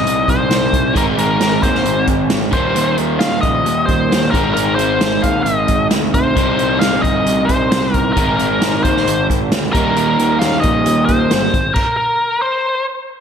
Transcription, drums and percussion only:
0.07 closed hi-hat
0.28 kick, closed hi-hat
0.51 snare, closed hi-hat
0.73 kick, closed hi-hat
0.96 kick, closed hi-hat
1.18 closed hi-hat
1.41 snare, closed hi-hat
1.63 kick, closed hi-hat
1.74 snare
1.85 closed hi-hat
2.07 kick, closed hi-hat
2.30 snare, closed hi-hat
2.52 kick, closed hi-hat
2.76 closed hi-hat
2.98 closed hi-hat
3.20 snare, closed hi-hat
3.43 kick, closed hi-hat
3.66 closed hi-hat
3.88 kick, closed hi-hat
4.12 snare, closed hi-hat
4.34 kick, closed hi-hat
4.56 closed hi-hat
4.79 closed hi-hat
5.01 snare, closed hi-hat
5.23 kick, closed hi-hat
5.46 closed hi-hat
5.68 kick, closed hi-hat
5.91 snare, closed hi-hat
6.14 kick, closed hi-hat
6.36 kick, closed hi-hat
6.59 closed hi-hat
6.81 snare, closed hi-hat
7.04 kick, closed hi-hat
7.26 closed hi-hat
7.49 kick, closed hi-hat
7.72 snare, closed hi-hat
7.94 kick, closed hi-hat
8.17 kick, closed hi-hat
8.39 closed hi-hat
8.62 snare, closed hi-hat
8.85 kick, closed hi-hat
8.96 snare
9.07 closed hi-hat
9.30 kick, closed hi-hat
9.52 snare, closed hi-hat
9.75 kick, closed hi-hat
9.96 closed hi-hat
10.19 closed hi-hat
10.41 snare, closed hi-hat
10.63 kick, closed hi-hat
10.86 closed hi-hat
11.08 kick, closed hi-hat
11.31 snare, closed hi-hat
11.54 kick, closed hi-hat
11.76 kick, crash

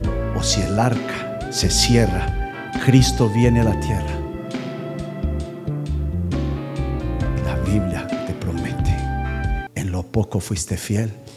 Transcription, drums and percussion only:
0.04 kick, closed hi-hat
0.50 closed hi-hat
0.92 snare, closed hi-hat
0.96 finger snap
1.41 closed hi-hat
1.63 kick
1.82 closed hi-hat
2.28 kick, closed hi-hat
2.73 finger snap, snare, closed hi-hat
3.17 closed hi-hat
3.41 closed hi-hat
3.62 closed hi-hat
4.08 closed hi-hat
4.51 snare, closed hi-hat
4.55 finger snap
4.99 closed hi-hat
5.40 closed hi-hat
5.86 closed hi-hat
6.32 finger snap, snare, closed hi-hat
6.76 closed hi-hat
7.00 closed hi-hat
7.20 kick, closed hi-hat
7.66 closed hi-hat
8.09 snare, closed hi-hat
8.13 finger snap
8.58 closed hi-hat
8.79 kick
8.98 closed hi-hat
9.44 kick, closed hi-hat

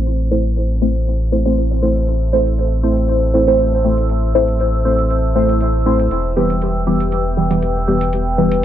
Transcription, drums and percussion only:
0.06 closed hi-hat
0.45 closed hi-hat
0.56 closed hi-hat
0.95 closed hi-hat
1.07 closed hi-hat
1.46 closed hi-hat
1.57 closed hi-hat
1.96 closed hi-hat
2.08 closed hi-hat
2.46 closed hi-hat
2.58 closed hi-hat
2.97 closed hi-hat
3.09 closed hi-hat
3.47 closed hi-hat
3.59 closed hi-hat
3.98 closed hi-hat
4.09 closed hi-hat
4.48 closed hi-hat
4.60 closed hi-hat
4.99 closed hi-hat
5.10 closed hi-hat
5.49 closed hi-hat
5.61 closed hi-hat
6.00 closed hi-hat
6.11 closed hi-hat
6.50 closed hi-hat
6.62 closed hi-hat
7.00 closed hi-hat
7.12 closed hi-hat
7.51 closed hi-hat
7.62 closed hi-hat
8.01 closed hi-hat
8.13 closed hi-hat
8.52 closed hi-hat

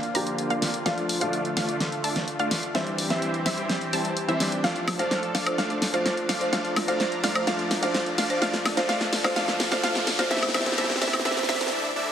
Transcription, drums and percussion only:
0.03 closed hi-hat
0.15 open hi-hat
0.27 closed hi-hat
0.38 closed hi-hat
0.50 closed hi-hat
0.62 snare, open hi-hat
0.74 closed hi-hat
0.86 snare, closed hi-hat
0.98 closed hi-hat
1.09 open hi-hat
1.21 closed hi-hat
1.33 closed hi-hat
1.45 closed hi-hat
1.57 snare, open hi-hat
1.69 closed hi-hat
1.80 snare, closed hi-hat
1.92 closed hi-hat
2.04 open hi-hat
2.16 snare, closed hi-hat
2.28 closed hi-hat
2.39 closed hi-hat
2.51 snare, open hi-hat
2.63 closed hi-hat
2.75 snare, closed hi-hat
2.87 closed hi-hat
2.98 open hi-hat
3.10 snare, closed hi-hat
3.22 closed hi-hat
3.34 closed hi-hat
3.46 snare, open hi-hat
3.58 closed hi-hat
3.69 snare, closed hi-hat
3.81 closed hi-hat
3.93 open hi-hat
4.05 closed hi-hat
4.17 closed hi-hat
4.29 closed hi-hat
4.40 snare, open hi-hat
4.52 closed hi-hat
4.64 snare, closed hi-hat
4.76 closed hi-hat
4.88 snare, open hi-hat, high woodblock
4.99 closed hi-hat
5.11 snare, closed hi-hat
5.23 closed hi-hat
5.35 snare, open hi-hat
5.46 closed hi-hat, high woodblock
5.58 snare, closed hi-hat
5.70 closed hi-hat
5.82 snare, open hi-hat
5.94 closed hi-hat
6.06 snare, closed hi-hat
6.17 closed hi-hat
6.29 snare, open hi-hat
6.41 closed hi-hat
6.53 snare, closed hi-hat
6.65 closed hi-hat
6.76 snare, open hi-hat, high woodblock
6.88 closed hi-hat
7.00 snare, closed hi-hat
7.12 closed hi-hat
7.24 snare, open hi-hat
7.35 closed hi-hat, high woodblock
7.47 snare, closed hi-hat
7.59 closed hi-hat
7.71 snare, open hi-hat
7.83 closed hi-hat
7.94 snare, closed hi-hat
8.06 closed hi-hat
8.18 snare, open hi-hat
8.30 closed hi-hat
8.42 snare, closed hi-hat
8.54 snare, closed hi-hat
8.66 snare, open hi-hat, high woodblock
8.77 snare, closed hi-hat
8.89 snare, closed hi-hat
9.01 snare, closed hi-hat
9.13 snare, open hi-hat
9.24 snare, closed hi-hat, high woodblock
9.36 snare, closed hi-hat
9.48 snare, closed hi-hat
9.60 snare, open hi-hat
9.72 snare, closed hi-hat
9.84 snare, closed hi-hat
9.95 snare, closed hi-hat
10.07 snare, open hi-hat
10.19 snare, closed hi-hat
10.31 snare, closed hi-hat
10.37 snare
10.43 snare, closed hi-hat, high woodblock
10.48 snare
10.54 snare, open hi-hat, high woodblock
10.60 snare
10.66 snare, closed hi-hat
10.72 snare
10.78 snare, closed hi-hat
10.84 snare
10.90 snare, closed hi-hat
10.96 snare
11.02 snare, open hi-hat
11.07 snare
11.13 snare, closed hi-hat, high woodblock
11.19 snare
11.25 snare, closed hi-hat
11.31 snare
11.37 snare, closed hi-hat
11.43 snare
11.49 snare, open hi-hat
11.55 snare
11.61 snare, closed hi-hat
11.67 snare

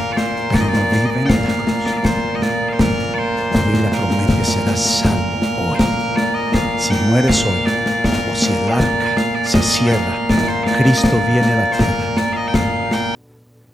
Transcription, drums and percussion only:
0.17 snare
0.36 snare
0.54 concert bass drum, snare
0.73 snare
0.92 snare
1.30 concert bass drum, snare
1.48 snare
1.67 snare
1.86 snare
2.05 concert bass drum, snare
2.42 snare
2.79 concert bass drum, snare
2.99 snare
3.36 snare
3.55 concert bass drum, snare
3.74 snare
3.92 snare
4.10 snare
4.29 concert bass drum, snare
4.48 snare
4.67 snare
4.85 snare
5.05 concert bass drum, snare
5.42 snare
5.79 concert bass drum, snare
5.98 snare
6.17 snare
6.54 concert bass drum, snare
6.92 snare
7.29 concert bass drum, snare
7.67 snare
7.86 snare
8.04 concert bass drum, snare
8.42 snare
8.80 concert bass drum, snare
8.99 snare
9.17 snare
9.54 concert bass drum, snare
9.92 snare
10.29 concert bass drum, snare
10.67 snare
10.85 snare
11.04 concert bass drum, snare
11.42 snare
11.79 concert bass drum, snare
11.98 snare
12.17 snare
12.54 concert bass drum, snare
12.91 snare

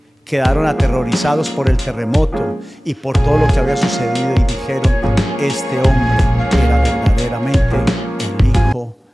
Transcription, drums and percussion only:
0.45 kick, closed hi-hat
0.80 kick, closed hi-hat
1.12 snare, closed hi-hat
1.46 closed hi-hat
1.67 kick
1.79 closed hi-hat
2.14 kick, closed hi-hat
3.15 kick, closed hi-hat
3.49 kick, closed hi-hat
3.82 snare, closed hi-hat
4.15 closed hi-hat
4.37 kick
4.49 closed hi-hat
4.84 kick, closed hi-hat
5.17 snare, closed hi-hat
5.50 closed hi-hat
5.84 kick, closed hi-hat
6.19 kick, closed hi-hat
6.51 snare, closed hi-hat
6.85 closed hi-hat
7.06 kick
7.18 closed hi-hat
7.54 kick, closed hi-hat
7.87 snare, closed hi-hat
8.20 closed hi-hat
8.39 kick
8.54 kick, closed hi-hat

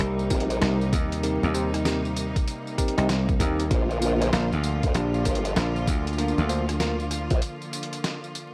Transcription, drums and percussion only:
0.19 tambourine
0.30 kick, cross-stick, closed hi-hat, tambourine
0.40 closed hi-hat
0.50 closed hi-hat, tambourine
0.62 snare, closed hi-hat, tambourine
0.81 tambourine
0.93 kick, closed hi-hat, tambourine
1.12 closed hi-hat, tambourine
1.23 closed hi-hat, tambourine
1.43 tambourine
1.55 tambourine
1.74 cross-stick, closed hi-hat, tambourine
1.85 snare, closed hi-hat, tambourine
2.05 tambourine
2.16 closed hi-hat, tambourine
2.36 kick, closed hi-hat, tambourine
2.48 closed hi-hat, tambourine
2.67 tambourine
2.78 kick, closed hi-hat, tambourine
2.88 closed hi-hat
2.98 closed hi-hat, tambourine
3.09 snare, closed hi-hat, tambourine
3.29 kick, tambourine
3.40 kick, closed hi-hat, tambourine
3.60 closed hi-hat, tambourine
3.71 kick, closed hi-hat, tambourine
3.91 tambourine
4.02 tambourine
4.22 cross-stick, closed hi-hat, tambourine
4.27 cross-stick
4.33 cross-stick, snare, closed hi-hat, tambourine
4.42 cross-stick
4.52 tambourine
4.64 closed hi-hat, tambourine
4.83 kick, closed hi-hat, tambourine
4.94 closed hi-hat, tambourine
5.14 tambourine
5.25 kick, cross-stick, closed hi-hat, tambourine
5.35 closed hi-hat
5.45 closed hi-hat, tambourine
5.56 snare, closed hi-hat, tambourine
5.76 tambourine
5.87 kick, closed hi-hat, tambourine
6.07 closed hi-hat, tambourine
6.13 tambourine
6.18 closed hi-hat, tambourine
6.28 tambourine
6.38 tambourine
6.49 closed hi-hat, tambourine
6.69 cross-stick, closed hi-hat, tambourine
6.80 snare, closed hi-hat, tambourine
7.00 tambourine
7.11 cross-stick, closed hi-hat, tambourine
7.31 kick, closed hi-hat, tambourine
7.42 closed hi-hat, tambourine
7.62 tambourine
7.73 closed hi-hat, tambourine
7.83 closed hi-hat
7.93 closed hi-hat, tambourine
8.04 snare, closed hi-hat, tambourine
8.24 tambourine
8.35 closed hi-hat, tambourine

